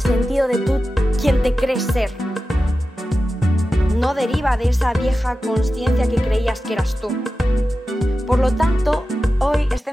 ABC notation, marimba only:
X:1
M:4/4
L:1/16
Q:"Swing 16ths" 1/4=98
K:Em
V:1 name="Marimba"
B3 G3 A2 B6 z2 | z16 | c3 A3 B2 c6 z2 | B3 G4- G F6 z2 |]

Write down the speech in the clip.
sentido de tú quien te crees ser. No deriva de esa vieja conciencia que creías que eras tú. Por lo tanto, hoy este